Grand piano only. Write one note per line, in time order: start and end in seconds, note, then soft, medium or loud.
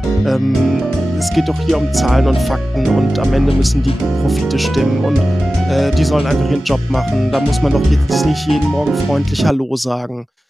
0.03 0.16 G#3 medium
0.03 0.16 C#4 medium
0.03 0.16 F#4 medium
0.03 0.16 A#4 medium
0.54 1.13 C3 medium
0.54 1.13 F3 medium
0.54 1.13 A#3 medium
0.54 1.14 D#4 medium
0.82 0.94 D5 medium
0.97 1.19 D#5 medium
1.20 1.33 F5 medium
1.34 1.57 F#5 medium
1.59 1.71 A#4 soft
1.73 1.96 D#5 medium
1.94 2.44 C3 medium
1.94 2.44 F3 soft
1.94 2.45 A#3 medium
1.94 2.45 D#4 medium
1.94 2.09 F#5 medium
2.12 2.34 F5 medium
2.36 2.48 D#5 medium
2.50 2.72 C#5 medium
2.74 2.87 D#5 medium
2.85 3.44 D#3 medium
2.85 3.44 G#3 medium
2.85 3.44 C#4 medium
2.85 3.44 F#4 medium
2.85 3.11 F5 medium
3.12 3.47 F5 medium
4.00 4.22 D3 medium
4.00 4.23 G3 medium
4.00 4.23 C4 medium
4.00 4.23 F4 medium
4.24 4.58 D#3 medium
4.24 4.59 G#3 medium
4.24 4.59 C#4 soft
4.24 4.59 F#4 medium
4.42 4.64 A#4 medium
4.64 4.78 B4 medium
4.77 4.99 A#2 medium
4.77 5.00 D#3 medium
4.77 5.00 G#3 soft
4.77 5.00 C#4 medium
4.77 5.03 C5 medium
5.03 5.16 C#5 medium
5.15 5.74 C#3 soft
5.15 5.74 F#3 soft
5.15 5.74 C4 soft
5.15 5.74 F4 soft
5.15 5.41 D#5 medium
5.41 5.54 F5 medium
5.57 5.79 F#5 medium
5.78 6.27 D#5 medium
5.92 6.14 C3 medium
5.92 6.15 F3 soft
5.92 6.15 A#3 soft
5.92 6.15 D#4 medium
6.30 6.53 C#3 medium
6.30 6.53 F#3 medium
6.30 6.53 C4 medium
6.30 6.53 F4 medium
6.96 7.08 F5 medium
7.12 7.34 D#5 medium
7.35 7.44 F5 medium
7.45 7.48 F5 soft
7.50 8.07 F#5 medium
7.71 7.84 D#3 medium
7.71 7.84 G#3 medium
7.71 7.84 C#4 medium
7.71 7.84 F#4 medium
8.09 8.22 C#3 medium
8.09 8.22 F#3 medium
8.09 8.22 C4 medium
8.09 8.23 F4 medium
8.09 8.25 G#5 loud
8.27 8.49 F#5 medium
8.50 8.62 G#5 medium
8.64 9.22 A#5 medium
8.86 8.99 C#3 medium
8.86 8.99 F#3 medium
8.86 8.99 C4 medium
8.86 8.99 F4 medium
9.39 9.50 C3 medium
9.39 9.50 F3 medium
9.39 9.50 A#3 medium
9.39 9.50 D#4 medium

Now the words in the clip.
ähm, es geht doch hier um Zahlen und Fakten und am Ende müssen die Profite stimmen und äh, die sollen einfach ihren Job machen. Da muss man doch jetzt nicht jeden Morgen freundlich Hallo sagen.